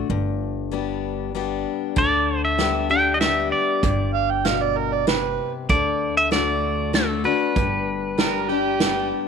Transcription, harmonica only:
4.14 F5
4.30 G5
4.46 F5
4.62 D5
4.77 A#4
4.93 D5
5.08 B4
8.19 A#4
8.50 G4

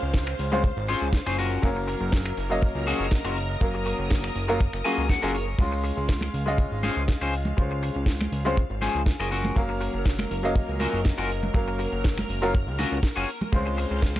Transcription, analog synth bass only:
0.03 C#2
0.39 C#2
0.77 G#1
1.02 C#2
1.27 F#1
1.63 F#1
2.01 F#1
2.37 F#1
2.75 C#2
3.00 F#1
3.25 F#1
3.61 F#1
3.99 F#1
4.35 F#1
4.73 F#1
4.98 C#2
5.23 F#1
5.59 C#2
5.97 C#2
6.34 C#2
6.72 G#1
6.97 C#2
7.21 C#2
7.58 C#2
7.96 C#2
8.32 C#2
8.70 G#1
8.95 C#2
9.20 F#1
9.56 F#1
9.94 F#1
10.31 F#1
10.69 C#2
10.93 F#1
11.18 F#1
11.54 F#1
11.92 F#1
12.29 F#1
12.67 C#2
12.92 C#2
13.17 F#1
13.53 C#2
13.91 C#2

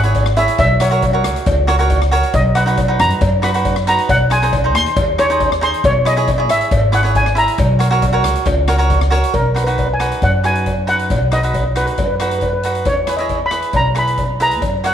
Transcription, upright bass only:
Already playing: G#1
0.59 B1
1.25 C#2
1.47 C#2
2.34 B1
3.00 F#2
3.21 F#2
4.09 B1
4.74 D#2
4.97 D#2
5.84 B1
6.49 G#1
6.71 G#1
7.58 B1
8.25 C#2
8.46 C#2
9.34 B1
10.22 F#2
11.10 B1
11.98 F#2
12.86 E2
13.73 B1
14.62 F#2

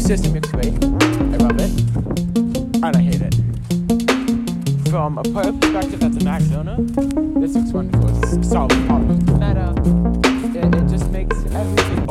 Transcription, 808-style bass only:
0.05 D#1
0.24 F#1
0.54 D#1
0.92 A#2
1.20 F#1
1.40 D#1
1.50 D#1
7.93 A#1
8.90 A#1
9.28 A#1
9.47 C2
9.77 A#1
10.63 A#1
10.73 A#1
11.01 D#1
11.50 F#2
11.97 A#1

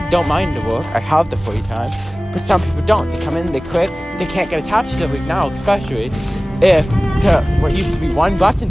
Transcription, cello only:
Already playing: D4
2.15 F4
2.54 E4
3.74 D4
4.54 C4
5.74 A3
6.15 G3
6.93 G4
7.32 F4
8.13 E4

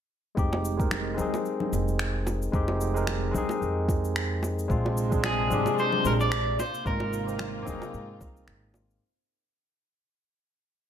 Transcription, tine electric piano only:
0.35 G#3 C4 D#4 G4
0.77 G#3 C4 D#4 A#4
1.15 G#3 C4
1.19 D#4 G#4
2.52 G#3 C4 D#4 G4
2.94 G#3 C4 D#4 A#4
3.31 G#3 C4
3.36 D#4 G#4
4.68 G#3 C4 D4 F4
5.10 G#3 C4 D4 G#4
5.47 G#3 C4
5.52 D4 G4
6.85 A#3 C4 D#4 F4
7.26 A#3 C4 D#4 A#4
7.63 A#3 C4
7.67 D#4 G#4

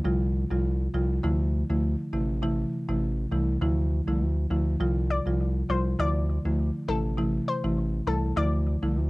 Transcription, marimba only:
0.05 C3 F3 G3 F4
0.51 C3 F3 G3 F4
0.94 C3 F3 G3 F4
1.23 D3 F3 A3 E4
1.70 D3 F3 A3 E4
2.13 C3 E3 A3 E4
2.42 C3 E3 A3 E4
2.88 C3 E3 A3 E4
3.32 C3 E3 A3 E4
3.61 D3 F3 A3 E4
4.07 D3 F3 A3 E4
4.50 D3 F3 A3 E4
4.80 C3 F3 G3 F4
5.26 C3 F3 G3 F4
5.69 C3 F3 G3 F4
5.99 D3 F3 A3 E4
6.45 D3 F3 A3 E4
6.88 C3 E3 A3 E4
7.18 C3 E3 A3 E4
7.64 C3 E3 A3 E4
8.07 C3 E3 A3 E4
8.37 D3 F3 A3 E4
8.82 D3 F3 A3 E4

